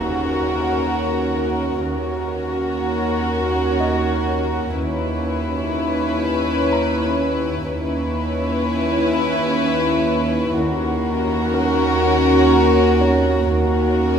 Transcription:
0.00 1.79 D#2 soft
0.00 1.79 C#4 soft
0.00 1.78 F#4 soft
0.00 1.79 F#4 soft
0.00 1.79 A#4 soft
0.00 1.78 C#5 medium
0.00 2.28 E5 soft
0.00 impact soft
1.81 4.72 D#2 soft
1.81 4.73 D#2 soft
1.81 4.72 C#4 soft
1.81 4.72 F#4 medium
1.81 4.72 F#4 soft
1.81 4.72 A#4 medium
1.81 4.72 A#4 soft
1.81 4.72 C#5 medium
3.80 6.68 D#4 soft
3.80 6.68 D#5 soft
4.75 7.63 D#2 soft
4.75 7.67 C#4 medium
4.75 7.63 C#4 soft
4.75 7.63 E4 soft
4.75 7.64 B4 medium
4.75 7.63 B4 medium
4.75 7.63 C#5 medium
6.72 9.58 A#5 soft
7.66 10.54 D#2 soft
7.66 10.54 C#4 soft
7.66 10.53 E4 medium
7.66 10.54 E4 medium
7.66 10.53 B4 medium
7.66 10.54 B4 medium
7.66 10.53 C#5 medium
10.57 13.45 D#2 medium
10.57 13.45 C#4 medium
10.57 13.48 F#4 medium
10.57 13.45 F#4 medium
10.57 13.48 A#4 medium
10.57 13.45 A#4 medium
10.57 13.44 C#5 medium
11.54 14.19 A#4 medium
13.01 14.19 C#4 soft
13.01 14.19 C#5 medium
13.48 14.19 D#2 medium
13.48 14.19 C#4 medium
13.48 14.19 F#4 medium
13.48 14.19 A#4 medium
13.48 14.19 C#5 medium

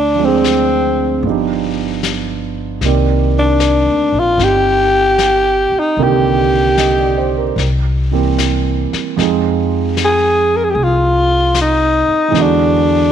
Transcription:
0.00 1.20 D2 medium
0.00 0.27 D4 medium
0.15 1.22 F3 soft
0.15 1.23 G#3 soft
0.21 1.24 C4 soft
0.21 1.25 D4 soft
0.25 1.27 C4 medium
0.25 1.28 G#4 soft
0.44 snare soft
0.44 hi-hat pedal soft
1.23 2.78 G1 medium
1.23 2.83 F3 soft
1.23 2.83 B3 soft
1.23 brush sweep soft
1.27 2.84 D4 soft
1.27 2.85 D#4 soft
1.27 2.85 G4 soft
2.03 snare soft
2.03 hi-hat pedal soft
2.81 3.83 C2 medium
2.81 5.97 D#3 soft
2.81 5.98 A#3 soft
2.81 brush sweep soft
2.81 snare soft
2.86 4.37 C4 soft
2.86 4.40 G4 soft
2.86 6.00 D5 soft
3.39 4.21 D4 medium
3.60 snare soft
3.60 hi-hat pedal soft
3.86 4.11 D2 soft
4.12 4.37 A#1 soft
4.20 4.45 F4 medium
4.38 5.68 G1 medium
4.38 5.97 C4 soft
4.38 5.98 D#4 soft
4.38 5.99 G4 soft
4.38 brush sweep soft
4.38 snare soft
4.44 5.81 G4 medium
5.19 snare soft
5.19 hi-hat pedal soft
5.72 muted upright bass stroke soft
5.79 6.05 D#4 medium
5.97 7.52 C2 medium
5.97 7.57 D3 soft
5.97 7.57 D#3 soft
5.97 7.58 A#3 soft
5.97 7.57 C4 soft
5.97 7.58 G4 soft
5.97 brush sweep soft
6.04 7.60 G4 medium
6.77 7.16 D#5 soft
6.77 snare soft
6.77 hi-hat pedal soft
6.98 7.33 D5 soft
7.18 7.42 C5 soft
7.38 7.65 A#4 soft
7.56 8.88 C2 medium
7.56 brush sweep soft
7.56 snare soft
8.11 9.17 E3 soft
8.11 9.18 G3 soft
8.11 9.18 A#3 soft
8.11 9.17 C4 soft
8.11 9.18 G4 soft
8.38 snare soft
8.38 hi-hat pedal soft
8.92 muted upright bass stroke soft
8.92 snare soft
9.16 10.72 F2 medium
9.16 12.34 F3 soft
9.16 12.29 G#3 soft
9.16 12.35 C4 soft
9.16 12.36 D#4 soft
9.16 brush sweep soft
9.16 snare soft
9.21 12.36 G#4 soft
9.97 snare soft
9.97 hi-hat pedal soft
10.05 10.58 G#4 medium
10.57 10.66 A#4 medium
10.64 10.72 G#4 medium
10.70 10.76 G4 medium
10.75 12.05 C2 medium
10.75 10.85 G#4 medium
10.75 brush sweep soft
10.83 11.59 F4 medium
11.54 snare soft
11.54 hi-hat pedal soft
11.61 12.43 D#4 medium
12.08 muted upright bass stroke soft
12.28 13.11 E2 medium
12.28 13.11 E3 soft
12.28 13.11 G#3 soft
12.33 13.11 D3 soft
12.33 13.11 B3 soft
12.33 brush sweep soft
12.33 snare soft
12.39 13.11 D4 medium
12.39 13.11 F#4 soft

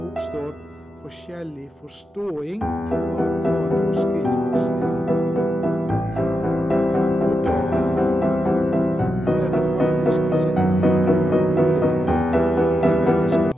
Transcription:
0.00 2.56 E2 soft
0.00 2.57 E3 soft
0.00 2.57 G3 soft
0.00 2.58 B3 soft
0.00 0.18 D#5 medium
0.16 1.79 E5 medium
2.61 2.89 E2 medium
2.61 3.07 G5 soft
2.91 3.16 E3 soft
2.91 3.16 G3 soft
2.91 3.16 B3 soft
2.91 3.35 E5 soft
3.18 3.43 E3 soft
3.18 3.43 G3 soft
3.18 3.43 B3 soft
3.18 3.45 F#5 soft
3.45 3.69 E3 soft
3.45 3.69 G3 soft
3.45 3.70 B3 soft
3.45 3.88 E5 medium
3.71 3.95 E3 soft
3.71 3.95 G3 soft
3.71 3.96 B3 soft
3.71 3.98 F#5 soft
3.96 4.22 E3 soft
3.96 4.22 G3 soft
3.96 4.22 B3 soft
3.96 4.41 E5 soft
4.24 4.52 B2 medium
4.24 4.69 G5 medium
4.53 4.78 E3 soft
4.53 4.78 G3 soft
4.53 4.79 B3 soft
4.53 4.97 E5 soft
4.81 5.06 E3 soft
4.81 5.06 G3 soft
4.81 5.06 B3 soft
4.81 5.08 F#5 soft
5.08 5.32 E3 soft
5.08 5.33 G3 soft
5.08 5.33 B3 soft
5.08 5.51 E5 soft
5.36 5.60 E3 soft
5.36 5.60 G3 soft
5.36 5.60 B3 soft
5.36 5.63 F#5 soft
5.63 5.87 E3 soft
5.63 5.87 G3 soft
5.63 5.87 B3 soft
5.63 5.90 E5 soft
5.89 6.15 A1 medium
5.89 6.31 G5 soft
6.16 6.40 E3 soft
6.16 6.40 G3 soft
6.16 6.40 C4 soft
6.16 6.58 E5 soft
6.43 6.66 E3 soft
6.43 6.66 G3 soft
6.43 6.67 C4 soft
6.43 6.68 F#5 soft
6.70 6.92 E3 soft
6.70 6.92 G3 soft
6.70 6.93 C4 medium
6.70 7.10 E5 medium
6.94 7.17 E3 soft
6.94 7.17 G3 soft
6.94 7.17 C4 soft
6.94 7.19 F#5 soft
7.21 7.43 E3 soft
7.21 7.44 G3 soft
7.21 7.44 C4 soft
7.21 7.61 E5 soft
7.46 7.70 E2 medium
7.46 7.86 G5 medium
7.72 7.94 E3 soft
7.72 7.94 G3 soft
7.72 7.95 C4 soft
7.72 8.12 E5 soft
7.96 8.19 E3 soft
7.96 8.19 G3 soft
7.96 8.20 C4 medium
7.96 8.22 F#5 soft
8.22 8.44 E3 soft
8.22 8.45 G3 soft
8.22 8.45 C4 soft
8.22 8.63 E5 medium
8.45 8.70 E3 soft
8.45 8.71 G3 soft
8.45 8.71 C4 soft
8.45 8.73 F#5 soft
8.72 8.97 E3 soft
8.72 8.98 G3 soft
8.72 8.98 C4 soft
8.72 9.00 E5 soft
8.99 9.27 B1 medium
8.99 9.44 F#5 soft
9.26 9.51 D#3 soft
9.26 9.52 F#3 soft
9.26 9.52 B3 soft
9.26 9.70 D#5 medium
9.53 9.77 D#3 soft
9.53 9.78 F#3 soft
9.53 9.78 B3 medium
9.53 9.80 E5 soft
9.80 10.03 D#3 medium
9.80 10.04 F#3 soft
9.80 10.04 B3 medium
9.80 10.21 D#5 medium
10.06 10.29 D#3 medium
10.06 10.29 F#3 soft
10.06 10.29 B3 medium
10.06 10.32 E5 soft
10.31 10.54 D#3 soft
10.31 10.55 F#3 soft
10.31 10.55 B3 soft
10.31 10.72 D#5 medium
10.56 10.81 F#2 medium
10.56 10.97 F#5 medium
10.82 11.05 D#3 soft
10.82 11.05 F#3 medium
10.82 11.06 B3 medium
10.82 11.23 D#5 medium
11.07 11.30 D#3 medium
11.07 11.30 F#3 medium
11.07 11.30 B3 soft
11.07 11.33 E5 soft
11.32 11.55 D#3 medium
11.32 11.55 F#3 medium
11.32 11.56 B3 soft
11.32 11.72 D#5 medium
11.57 11.80 D#3 medium
11.57 11.80 F#3 medium
11.57 11.81 B3 medium
11.57 11.82 E5 medium
11.82 12.05 D#3 soft
11.82 12.05 F#3 medium
11.82 12.06 B3 medium
11.82 12.08 D#5 medium
12.07 12.33 E2 medium
12.07 12.48 G5 medium
12.33 12.56 E3 soft
12.33 12.56 G3 medium
12.33 12.56 B3 medium
12.33 12.73 E5 medium
12.57 12.80 E3 soft
12.57 12.80 G3 soft
12.57 12.80 B3 medium
12.57 12.82 F#5 soft
12.83 13.05 E3 medium
12.83 13.05 G3 medium
12.83 13.05 B3 medium
12.83 13.22 E5 medium
13.06 13.29 E3 medium
13.06 13.29 G3 medium
13.06 13.30 B3 medium
13.06 13.32 F#5 medium
13.31 13.52 E3 soft
13.31 13.52 G3 soft
13.31 13.52 B3 medium
13.31 13.52 E5 medium

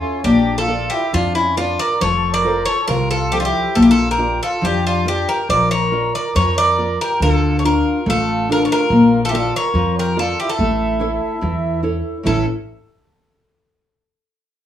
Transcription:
0.00 0.22 C#4 medium
0.00 0.20 F4 medium
0.00 0.16 A4 soft
0.00 0.16 C#5 medium
0.00 0.16 E5 medium
0.24 0.86 A#1 medium
0.24 0.68 A#3 medium
0.24 0.56 D4 medium
0.24 0.56 G4 medium
0.58 0.90 F4 medium
0.58 0.92 A4 medium
0.68 1.04 F4 medium
0.68 1.04 A#4 medium
0.68 1.04 D5 medium
0.90 1.11 G4 medium
0.94 1.13 E4 medium
1.13 1.75 F2 loud
1.13 1.56 F3 medium
1.13 1.35 D4 medium
1.13 1.34 F4 medium
1.35 1.57 C#4 medium
1.35 1.57 E4 medium
1.57 1.80 D4 medium
1.57 1.92 F4 medium
1.57 1.78 F4 medium
1.57 1.92 A#4 soft
1.57 1.93 D5 medium
1.79 2.01 A#4 medium
1.79 2.00 D5 loud
2.00 2.63 F1 loud
2.00 2.44 F3 medium
2.00 2.34 A4 medium
2.00 2.32 C#5 loud
2.34 2.66 A#4 loud
2.34 2.65 D5 loud
2.44 2.80 F4 medium
2.44 2.80 A4 soft
2.44 2.81 C5 medium
2.65 2.88 A4 medium
2.65 2.87 C#5 loud
2.88 3.50 C2 medium
2.88 3.32 C3 medium
2.88 3.10 F4 medium
2.88 3.09 A#4 loud
3.11 3.32 F4 medium
3.11 3.34 A4 loud
3.32 3.67 F3 soft
3.32 3.39 C4 medium
3.32 3.39 G4 medium
3.32 3.67 A4 soft
3.32 3.68 C5 medium
3.40 3.46 D4 medium
3.40 3.45 F4 medium
3.45 3.75 E4 medium
3.45 3.78 G4 medium
3.75 4.38 A#1 medium
3.75 4.18 A#3 medium
3.75 3.84 F4 medium
3.75 3.82 A4 loud
3.82 3.89 E4 medium
3.82 3.89 G4 medium
3.89 4.08 F4 medium
3.89 4.09 A4 loud
4.11 4.41 G4 medium
4.11 4.41 A#4 loud
4.18 4.54 F4 medium
4.18 4.54 A#4 soft
4.18 4.54 D5 medium
4.43 4.63 F4 medium
4.43 4.65 A4 medium
4.62 5.24 F2 loud
4.62 5.05 F3 medium
4.62 4.86 G4 loud
4.66 4.85 D4 medium
4.87 5.06 D4 medium
4.87 5.08 F4 medium
5.05 5.28 D4 medium
5.05 5.40 F4 soft
5.05 5.30 G4 medium
5.05 5.41 A#4 soft
5.05 5.41 D5 medium
5.29 5.50 G4 medium
5.29 5.49 A#4 loud
5.49 6.10 A#1 medium
5.49 5.92 F3 medium
5.49 5.72 A#4 medium
5.49 5.70 D5 loud
5.71 6.13 A#4 medium
5.71 6.15 C#5 loud
5.92 6.27 F4 medium
5.92 6.27 A#4 soft
5.92 6.28 D5 medium
6.15 6.36 A#4 medium
6.15 6.35 D5 medium
6.35 6.96 F2 loud
6.35 6.77 F3 medium
6.35 6.57 A#4 medium
6.35 6.56 C#5 loud
6.58 6.98 A#4 medium
6.58 7.01 D5 loud
6.78 7.13 F4 medium
6.78 7.13 A#4 soft
6.78 7.13 D5 medium
7.01 7.22 G4 medium
7.01 7.21 A#4 loud
7.20 7.80 D2 medium
7.20 7.63 D3 medium
7.20 7.56 F4 medium
7.20 7.59 A4 loud
7.59 7.64 A4 medium
7.59 7.65 C#5 medium
7.64 7.98 D4 medium
7.64 7.98 F4 medium
7.64 8.05 F4 medium
7.64 8.09 A#4 medium
8.06 8.66 A1 loud
8.06 8.48 A3 medium
8.06 8.47 F4 medium
8.06 8.48 A4 loud
8.49 8.83 D4 medium
8.49 8.83 F4 soft
8.49 8.64 F4 medium
8.49 8.84 A4 medium
8.49 8.65 A#4 medium
8.65 8.71 A4 medium
8.65 8.71 C#5 medium
8.72 9.20 F4 medium
8.72 9.20 A#4 loud
8.90 9.49 A#1 loud
8.90 9.33 A#3 medium
9.25 9.30 F4 medium
9.25 9.29 A4 medium
9.29 9.35 E4 medium
9.29 9.67 F4 medium
9.29 9.35 G4 medium
9.33 9.53 A4 medium
9.33 9.67 A#4 medium
9.33 9.67 D5 medium
9.38 9.55 F4 medium
9.56 9.95 A#4 medium
9.56 9.94 C#5 loud
9.74 10.33 F2 loud
9.74 10.16 F3 medium
9.99 10.17 G4 medium
9.99 10.17 A#4 medium
10.17 10.50 F4 medium
10.17 10.38 F4 medium
10.17 10.38 A4 medium
10.17 10.50 A#4 soft
10.17 10.51 D5 medium
10.40 10.49 E4 medium
10.40 10.49 G4 medium
10.49 11.81 E4 medium
10.49 11.80 A4 medium
10.59 11.17 A1 medium
10.59 10.99 A3 medium
11.00 11.33 E4 medium
11.00 11.34 A4 medium
11.00 11.34 C#5 medium
11.41 12.00 E2 loud
11.41 11.82 E3 medium
11.83 12.16 E4 soft
11.83 12.16 A4 soft
11.83 12.17 C#5 medium
12.23 12.45 A1 loud
12.23 12.43 A2 medium
12.23 12.44 E3 soft
12.23 12.44 A3 soft
12.23 12.44 C#4 medium
12.23 12.45 E4 medium
12.23 12.45 A4 medium

